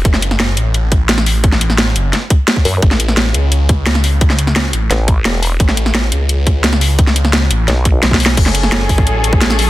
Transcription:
0.05 detuned saw bass F#1, kick, closed hi-hat
0.14 snare
0.22 closed hi-hat
0.31 snare
0.40 snare, closed hi-hat
0.57 detuned saw bass A1, closed hi-hat
0.74 closed hi-hat
0.92 kick, closed hi-hat
1.09 snare, closed hi-hat
1.18 snare
1.26 open hi-hat
1.44 kick, closed hi-hat
1.52 snare
1.61 closed hi-hat
1.70 snare
1.78 snare, closed hi-hat
1.96 detuned saw bass F#1, closed hi-hat
2.13 snare, closed hi-hat
2.30 kick, closed hi-hat
2.48 snare, closed hi-hat
2.56 kick
2.65 wobble bass F#2, open hi-hat
2.82 detuned saw bass A1, kick, closed hi-hat
2.91 snare
3.00 closed hi-hat
3.08 snare
3.17 snare, closed hi-hat
3.34 detuned saw bass C#2, closed hi-hat
3.52 closed hi-hat
3.69 kick, closed hi-hat
3.87 snare, closed hi-hat
3.95 snare
4.04 open hi-hat
4.21 kick, closed hi-hat
4.30 snare
4.39 closed hi-hat
4.47 snare
4.56 snare, closed hi-hat
4.73 detuned saw bass A1, closed hi-hat
4.91 wobble bass A1, snare, closed hi-hat
5.08 kick, closed hi-hat
5.25 wobble bass E1, snare, closed hi-hat
5.43 open hi-hat
5.60 detuned saw bass A1, kick, closed hi-hat
5.69 snare
5.77 closed hi-hat
5.86 snare
5.95 snare, closed hi-hat
6.12 detuned saw bass C#2, closed hi-hat
6.29 closed hi-hat
6.47 kick, closed hi-hat
6.64 snare, closed hi-hat
6.73 snare
6.81 open hi-hat
6.99 kick, closed hi-hat
7.07 snare
7.16 closed hi-hat
7.25 snare
7.33 snare, closed hi-hat
7.51 detuned saw bass A1, closed hi-hat
7.68 wobble bass B1, snare, closed hi-hat
7.85 kick, closed hi-hat
8.03 detuned saw bass B1, snare, closed hi-hat
8.11 kick, snare
8.20 open hi-hat
8.26 snare
8.37 detuned saw bass F#1, string section F#3 C#4 G#4 A4, kick, closed hi-hat, crash
8.46 snare
8.55 closed hi-hat
8.63 snare
8.72 snare, closed hi-hat
8.89 detuned saw bass A1, kick, open hi-hat
8.98 kick
9.07 closed hi-hat
9.24 closed hi-hat
9.33 kick
9.41 snare, closed hi-hat
9.50 snare
9.59 open hi-hat

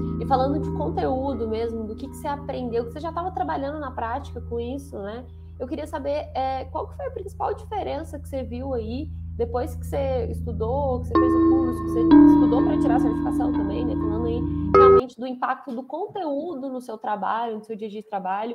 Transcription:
Already playing: synth drone A1 E2, synth bell D4 G4
4.58 synth drone A1 E2
11.15 synth bell E4
12.11 synth bell D4
14.74 synth bell G4

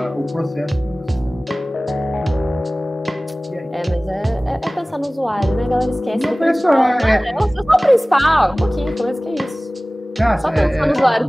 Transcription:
Already playing: tine electric piano C#3 G#3 D#4 E4 F#4 B4 C#5 F#5
0.28 shaker
0.68 kick, closed hi-hat
1.08 analog synth bass B1, kick, closed hi-hat, shaker
1.47 tine electric piano G#4 C#5, cross-stick, closed hi-hat
1.74 tine electric piano A#4 D#5
1.87 analog synth bass C#2, tine electric piano C#5 F#5, shaker
2.14 tine electric piano D#5 G#5
2.22 tine electric piano D#3 D#4
2.26 analog synth bass D#2, tine electric piano G4 B4, kick, closed hi-hat
2.33 tine electric piano C#5
2.65 shaker
3.05 cross-stick, closed hi-hat
3.44 shaker
3.84 kick, closed hi-hat
4.24 analog synth bass B1, kick, closed hi-hat, shaker
4.63 cross-stick, closed hi-hat
5.03 shaker
5.37 tine electric piano G#3 D#4
5.42 analog synth bass G#1, tine electric piano F#4 A#4, kick, closed hi-hat
5.48 tine electric piano B4
5.81 shaker
6.21 cross-stick, closed hi-hat
6.59 shaker
7.00 kick, closed hi-hat
7.40 analog synth bass F#1, kick, closed hi-hat, shaker
7.79 cross-stick, closed hi-hat
8.19 analog synth bass F#1, shaker
8.53 tine electric piano G#3 D#4
8.58 analog synth bass G#1, tine electric piano F#4 A#4, kick, closed hi-hat
8.64 tine electric piano B4
8.87 cross-stick
8.97 closed hi-hat, shaker
9.37 cross-stick, closed hi-hat
9.75 shaker
10.16 kick, closed hi-hat
10.56 analog synth bass F#1, kick, closed hi-hat, shaker
10.95 tine electric piano F#5 B5, cross-stick, closed hi-hat

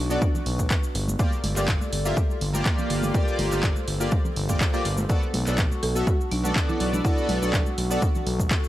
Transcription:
Already playing: analog synth bass B1, ambient pad B3 D4 F#4 B4 C#6, marimba D4
0.10 analog polysynth B3 F#4 A4 D5, cabasa
0.22 marimba D4, kick, high conga, cabasa
0.35 low conga, cabasa
0.46 analog synth bass B1, open hi-hat
0.59 kick, high conga, cabasa
0.71 kick, clap, cabasa
0.83 cabasa
0.95 analog synth bass G1, ambient pad A#3 F4 G4 A4 D5, open hi-hat
1.08 high conga, cabasa
1.19 analog polysynth A#3 F4 G4 D5, kick, cabasa
1.32 cabasa
1.44 analog synth bass G1, open hi-hat, high conga
1.56 analog synth bass G1, analog polysynth A#3 F4 G4 D5, clap, cabasa
1.68 kick, clap, cabasa
1.81 high conga, cabasa
1.93 analog synth bass G1, open hi-hat
2.05 analog polysynth A#3 F4 G4 E5, cabasa
2.16 kick, high conga, cabasa
2.31 cabasa
2.41 analog synth bass G1, open hi-hat
2.53 analog polysynth A#3 F4 G4 D5, high conga, cabasa
2.66 kick, clap, cabasa
2.79 low conga, cabasa
2.90 analog synth bass G1, ambient pad C5, open hi-hat
3.03 high conga, low conga, cabasa
3.14 analog polysynth A#3 F4 G4 D5, kick, cabasa
3.28 cabasa
3.39 analog synth bass G1, open hi-hat, high conga
3.51 analog synth bass G1, analog polysynth A#3 F4 G4 D5, clap, cabasa
3.63 kick, clap, cabasa
3.76 high conga, cabasa
3.88 analog synth bass G1, open hi-hat
4.00 analog polysynth A#3 F4 G4 D5, cabasa
4.11 kick, high conga, cabasa
4.25 low conga, cabasa
4.36 analog synth bass G1, open hi-hat
4.49 analog polysynth A#3 F4 G4 D5, kick, high conga, cabasa
4.61 kick, clap, cabasa
4.73 analog polysynth A#3 F4 G4 D5, cabasa
4.85 analog synth bass G1, open hi-hat
4.97 high conga, cabasa
5.09 analog polysynth B3 F#4 A4 D5, ambient pad B3 D4 F#4 C#6, kick, cabasa
5.23 cabasa
5.34 analog synth bass B1, open hi-hat, high conga
5.46 analog synth bass B1, analog polysynth B3 F#4 A4 D5, clap, cabasa
5.58 kick, clap, cabasa
5.72 high conga, cabasa
5.83 analog synth bass B1, marimba A4, open hi-hat
5.95 analog polysynth B3 F#4 A4 E5, cabasa
6.07 marimba F#4, kick, high conga, cabasa
6.21 cabasa
6.31 analog synth bass B1, marimba D4, open hi-hat
6.43 analog polysynth B3 F#4 A4 D5, high conga, cabasa
6.56 kick, clap, cabasa
6.69 marimba E4, low conga, cabasa
6.80 analog synth bass B1, open hi-hat
6.93 marimba D4, high conga, low conga, cabasa
7.04 analog polysynth B3 F#4 A4 D5, marimba E4, kick, cabasa
7.18 cabasa
7.29 analog synth bass B1, open hi-hat, high conga
7.41 analog synth bass B1, analog polysynth B3 F#4 A4 D5, marimba D4, cabasa
7.53 kick, clap, cabasa
7.66 high conga, cabasa
7.78 analog synth bass B1, open hi-hat
7.90 analog polysynth B3 F#4 A4 D5, cabasa
8.02 kick, high conga, cabasa
8.15 low conga, cabasa
8.27 analog synth bass B1, open hi-hat
8.39 kick, high conga, cabasa
8.51 kick, clap, cabasa
8.64 cabasa

